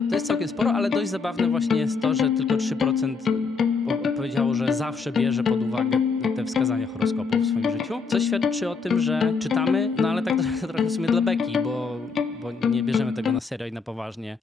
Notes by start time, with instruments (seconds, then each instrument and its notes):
Already playing: clean electric guitar A#3
0.14 clean electric guitar D4
0.30 clean electric guitar D4
0.61 clean electric guitar A#3
0.92 clean electric guitar D4
1.39 clean electric guitar A#3
1.71 clean electric guitar A3
2.04 clean electric guitar C4
2.19 clean electric guitar C4
2.50 clean electric guitar A3
2.81 clean electric guitar C4
3.27 clean electric guitar A3
3.59 clean electric guitar A#3
3.90 clean electric guitar D4
4.05 clean electric guitar D4
4.37 clean electric guitar A#3
4.68 clean electric guitar D4
5.16 clean electric guitar A#3
5.46 clean electric guitar A3
5.78 clean electric guitar C4
5.93 clean electric guitar C4
6.24 clean electric guitar A3
6.56 clean electric guitar C4
7.02 clean electric guitar A3
7.33 clean electric guitar A#3
7.64 clean electric guitar D4
7.80 muted clean electric guitar stroke
8.12 clean electric guitar A#3
8.43 clean electric guitar D4
8.91 clean electric guitar A#3
9.21 clean electric guitar A3
9.51 clean electric guitar C4
9.67 clean electric guitar C4
9.99 clean electric guitar A3
10.30 clean electric guitar C4
10.78 clean electric guitar A3
11.08 clean electric guitar A#3
11.40 clean electric guitar D4
11.55 clean electric guitar D4
12.17 clean electric guitar D4
12.63 clean electric guitar A#3
12.94 clean electric guitar A3
13.26 clean electric guitar C4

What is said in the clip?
To jest całkiem sporo, ale dość zabawne właśnie jest to, że tylko 3% po- odpowiedziało, że zawsze bierze pod uwagę te wskazania horoskopu w swoim życiu. Co świadczy o tym, że czytamy, no ale tak trochę, w sumie dla beki, bo, bo nie bierzemy tego na serio i na poważnie.